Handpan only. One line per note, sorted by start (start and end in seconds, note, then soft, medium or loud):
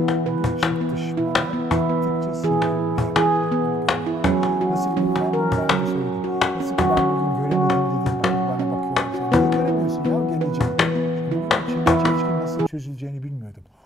0.00 0.59 E3 medium
0.00 0.26 B3 medium
0.26 0.62 B4 medium
0.63 1.67 E3 medium
0.81 1.17 B3 medium
1.17 1.53 E4 medium
1.53 1.71 B3 medium
1.71 2.40 E3 medium
1.71 1.89 E4 medium
1.89 2.25 B3 medium
2.44 3.12 E3 medium
2.44 2.62 G#4 medium
2.62 2.98 E4 medium
3.16 4.21 E3 medium
3.16 3.52 G#4 medium
3.52 3.88 B3 medium
4.06 4.25 E4 medium
4.24 4.93 F#3 loud
4.24 4.61 C#4 medium
4.61 4.97 F#4 medium
4.97 5.66 F#3 medium
4.97 5.33 C#4 medium
5.33 5.70 A#4 medium
5.70 6.75 F#3 medium
5.88 6.24 C#4 medium
6.24 6.60 F#4 medium
6.60 6.79 C#4 medium
6.78 7.47 F#3 medium
6.78 6.97 F#4 medium
6.97 7.33 C#4 medium
7.51 8.20 F#3 medium
7.51 7.70 F#4 medium
7.69 8.06 C#4 medium
8.24 9.29 F#3 medium
8.24 8.60 F#4 medium
8.59 8.96 C#4 medium
9.14 9.32 F#4 medium
9.32 10.02 E3 loud
9.32 9.69 B3 loud
9.68 10.05 E4 medium
10.05 10.74 E3 medium
10.05 10.41 B3 medium
10.41 10.78 B4 medium
10.78 11.83 E3 medium
10.95 11.32 B3 medium
11.31 11.68 E4 medium
11.68 11.87 B3 medium
11.86 12.56 E3 loud
11.86 12.05 E4 medium
12.05 12.41 B3 medium
12.59 12.66 E3 medium
12.59 12.66 G#4 medium